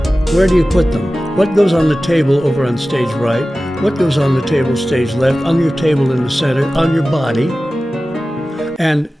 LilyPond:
<<
  \new Staff \with { instrumentName = "Flute" } { \time 4/4 \key des \major \tempo 4 = 137 r2 r8 bes''8 aes''8 ges''8 | r1 | r1 | r1 |
r1 | }
  \new Staff \with { instrumentName = "Nylon-string guitar" } { \time 4/4 \key des \major <ees' ees''>8 <bes bes'>8 <c' c''>8 <bes bes'>8 <ges ges'>8 <aes aes'>4 <bes bes'>8 | <des' des''>4. <bes bes'>4 <c' c''>8 <des' des''>8 <f' f''>8 | <ges' ges''>8 <des' des''>8 <ees' ees''>8 <des' des''>8 <bes bes'>8 <bes bes'>4. | <des' des''>4. <bes bes'>4 <c' c''>8 <des' des''>8 <f' f''>8 |
<ees' ees''>8 <bes bes'>8 <c' c''>8 <bes bes'>8 <ges ges'>8 <aes aes'>4 <bes bes'>8 | }
  \new Staff \with { instrumentName = "Ambient pad" } { \clef bass \time 4/4 \key des \major << { <ges bes ges'>1 | <f aes f'>1 | <ges bes ges'>1 | <f aes f'>1 |
<ges bes ges'>1 | } \\ { ees1 | des1 | des1~ | des1 |
ees1 | } >> }
  \new Staff \with { instrumentName = "Grand piano" } { \clef bass \time 4/4 \key des \major ees8 ges8 ees8 bes8 ees8 ees'8 ees8 ees''8 | des8 f8 des8 aes8 des8 des'8 des8 des''8 | ges,8 des8 ges,8 ges8 ges,8 bes8 ges,8 des'8 | des8 f8 des8 aes8 des8 des'8 des8 des''8 |
ees8 ges8 ees8 bes8 ees8 ees'8 ees8 ees''8 | }
  \new Staff \with { instrumentName = "808-style bass" } { \clef bass \time 4/4 \key des \major ees,,4. ees,,8 r2 | r1 | r1 | r1 |
r1 | }
  \new DrumStaff \with { instrumentName = "Drums" } \drummode { \time 4/4 <hh bd>8 hho8 hh8 <hh bd>8 r4 r4 | r4 r4 r4 r4 | r4 r4 r4 r4 | r4 r4 r4 r4 |
r4 r4 r4 r4 | }
>>